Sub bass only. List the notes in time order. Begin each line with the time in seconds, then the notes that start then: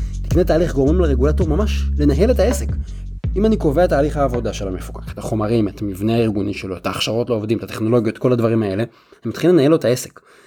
Already playing: F#1
0.86 C#2
2.15 C#2
2.87 F#1
3.24 A1
6.17 C#2
6.72 G#1
8.36 G#1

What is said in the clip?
תקני תהליך גורמים לרגולטור ממש לנהל את העסק. אם אני קובע את תהליך העבודה של המפוקח, את החומרים, את המבנה הארגוני שלו, את ההכשרות לעובדים, את הטכנולוגיות, כל הדברים האלה, הם מתחילים לנהל לו את העסק.